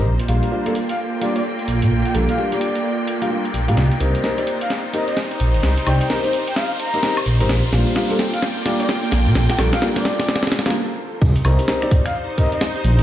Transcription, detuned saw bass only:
X:1
M:4/4
L:1/16
Q:"Swing 16ths" 1/4=129
K:Cdor
V:1 name="Detuned saw bass" clef=bass
B,,, z B,,, z8 z3 B,,, B,, | B,,, z B,,, z8 z3 B,,, B,, | C,, z C,, z8 z3 B,,, G,,, | C,, z C,, z8 z3 B,,, G,,, |
B,,, z B,,, z8 z3 B,,, B,, | B,,, z B,,, z12 z | C,, z C,, z8 z3 B,,, G,,, |]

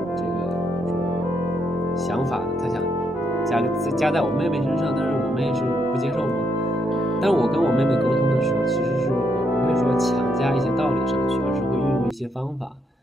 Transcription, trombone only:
X:1
M:4/4
L:1/16
Q:1/4=79
K:Am
V:1 name="Trombone"
F,12- F,2 z2 | F4 E C D2 C4 B,4 | A,12- A,2 z2 | B,8 E4 D E D B, |]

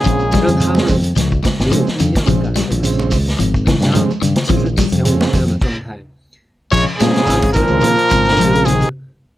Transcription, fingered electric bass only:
X:1
M:4/4
L:1/16
Q:"Swing 16ths" 1/4=108
K:Bbdor
V:1 name="Fingered electric bass" clef=bass
B,,,3 F,,3 F,,2 D,,2 z A,,, z2 F,, z | B,,,3 B,,,3 D,,2 A,,,3 G,,2 z G,, z | B,,,3 F,,3 F,,2 z8 | B,,, z B,, z A,,,3 D,, B,, z A,,,2 B,,,4 |]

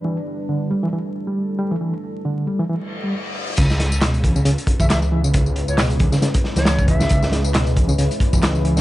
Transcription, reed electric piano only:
X:1
M:4/4
L:1/16
Q:"Swing 16ths" 1/4=136
K:Elyd
V:1 name="Reed electric piano" clef=bass
E, z3 =D,2 =G, E, E, z2 G,3 G, E, | E, z3 =D,2 =G, E, E, z2 G, z4 | C, z3 B,,2 E, C, C, z2 E,3 E, C, | C, z3 B,,2 E, C, C, z2 E,3 E, C, |
C, z3 B,,2 E, C, C, z2 E,3 E, C, |]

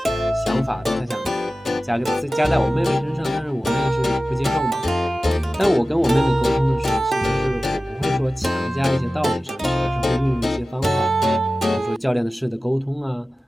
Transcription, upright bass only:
X:1
M:3/4
L:1/8
Q:"Swing" 1/4=150
K:Cmix
V:1 name="Upright bass" clef=bass
A,,,6 | G,,,6 | C,,6 | C,,6 |
F,,2 _E,,2 D,,2 | C,,6 | G,,,4 C,,2 | F,,6 |
C,,6 | ^F,,6 |]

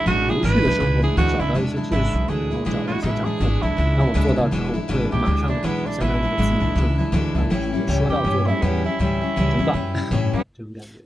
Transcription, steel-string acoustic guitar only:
X:1
M:4/4
L:1/8
Q:"Swing" 1/4=161
K:Emix
V:1 name="Steel-string acoustic guitar" clef=bass
[E,,B,,E,G,DE] [E,G,DE] [E,,B,,E,G,DE] [E,G,DE] [E,G,DE] [E,G,DE] [E,,B,,E,G,DE] [E,G,DE] | [E,,B,,E,G,DE] [E,G,DE] [E,,B,,E,G,DE] [E,G,DE] [E,G,DE] [E,G,DE] [E,,B,,E,G,DE] [E,G,DE] | [E,,B,,E,G,DE] [E,G,DE] [E,,B,,E,G,DE] [E,G,DE] [E,G,DE] [E,G,DE] [E,,B,,E,G,DE] [E,G,DE] | [E,,B,,E,G,DE] [E,G,DE] [E,,B,,E,G,DE] [E,G,DE] [E,G,DE] [E,G,DE] [E,,B,,E,G,DE] [E,G,DE] |
[E,,B,,E,G,DE] [E,G,DE] [E,,B,,E,G,DE] [E,G,DE] [E,G,DE] [E,G,DE] [E,,B,,E,G,DE] [E,G,DE] | [A,,E,=G,CE] [G,CE] [A,,E,G,CE] [G,CE] [E,G,CE] [G,CE] [A,,E,G,CE] [G,CE] | [A,,E,=G,CE] [G,CE] [A,,E,G,CE] [G,CE] [E,G,CE] [G,CE] [A,,E,G,CE] [G,CE] |]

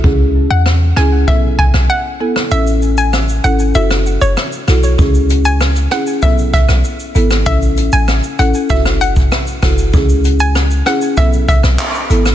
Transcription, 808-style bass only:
X:1
M:4/4
L:1/16
Q:1/4=97
K:C#m
V:1 name="808-style bass" clef=bass
C,,3 E,,3 C,,2 B,,,3 B,,, z4 | A,,,6 G,,,2 F,,,3 F,,, z2 B,,,2 | C,,6 z2 B,,,3 B,,, z2 G,,,2 | A,,,3 A,,,2 z A,,, z F,,,4 z2 F,,,2 |
C,,6 z2 B,,,3 B,,, z2 G,,,2 |]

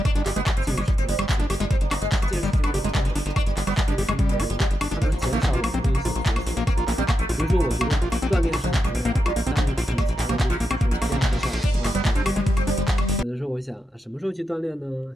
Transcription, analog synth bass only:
X:1
M:4/4
L:1/16
Q:1/4=145
K:none
V:1 name="Analog synth bass" clef=bass
z G,,, G,,, G,,, z G,,, G,,, G,,, z G,,, G,,, G,,, z G,,, G,,, G,,, | z G,,, G,,, G,,, z G,,, G,,, G,,, z G,,, G,,, G,,, z G,,, G,,, G,,, | z G,,, G,,, G,,, z G,,, G,,, G,,, z G,,, G,,, G,,, z G,,, G,,, G,,, | z _B,,, B,,, B,,, z B,,, B,,, B,,, z B,,, B,,, B,,, z B,,, B,,, B,,, |
z _B,,, B,,, B,,, z B,,, B,,, B,,, z B,,, B,,, B,,, z B,,, B,,, B,,, | z _B,,, B,,, B,,, z B,,, B,,, B,,, z B,,, B,,, B,,, z B,,, B,,, B,,, | z _B,,, B,,, B,,, z B,,, B,,, B,,, z B,,, B,,, B,,, z B,,, B,,, B,,, | z G,,, G,,, G,,, z G,,, G,,, G,,, z G,,, G,,, G,,, z G,,, G,,, G,,, |]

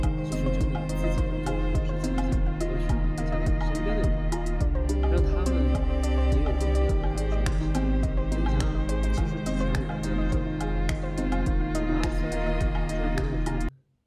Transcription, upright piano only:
X:1
M:4/4
L:1/8
Q:1/4=105
K:Fdor
V:1 name="Upright piano" clef=bass
E, C E, E E, A, E, C | E, F E, B, E, E E, F | D, G, D, C D, D D, G, | E, A, E, C E, C E, A, |
E, C E, E E, A, E, C | E, E E, B, E, E E, F |]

